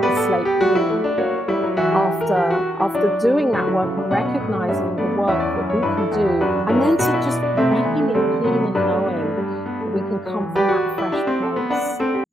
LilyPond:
<<
  \new Staff \with { instrumentName = "Grand piano" } { \time 3/4 \key d \mixolydian \tempo 4 = 103 << { d''2 cis''4 | e''2 d''4 | b'8 a'8 fis''4 e''8 d''8 | e''16 d''8 cis''16 b'16 a'8 g'16 b'8 ais'8 |
\key g \major b'8 d''8 e''4 a'4 | b'2~ b'8 r8 | d''2 fis''4 | } \\ { b'16 a'8 g'16 fis'16 e'8 d'16 fis'8 e'8 | fis'16 g'8 ais'16 g'16 fis'8 e'16 d'4 | fis'16 e'8 d'16 cis'16 b8 a16 cis'8 b8 | e'4 r4 fis'8 e'16 d'16 |
fis'16 e'8 d'16 c'16 b8 a16 c'8 b8 | d'2~ d'8 r8 | b'4 g'8 a'8 b'8 a'16 g'16 | } >> }
  \new Staff \with { instrumentName = "Grand piano" } { \clef bass \time 3/4 \key d \mixolydian << { b4 g8 a8 ais8 g16 fis16 | e2 fis8 g16 a16 | fis2 g8 a16 b16 | cis'4 e'4 d'8 cis'8 |
\key g \major b4 a4 g8 fis8 | g16 a16 b16 a16 g8 b16 a16 g8 fis16 e16 | g'16 fis'8 e'16 d'16 c'8 b16 d'8 c'8 | } \\ { r2. | r2. | d8 cis8 b,8 a,8 g,4 | e,8 fis,8 g,8 e,8 fis,8 g,8 |
b,4 c8 e8 d8 c8 | g,2~ g,8 r8 | r2. | } >> }
>>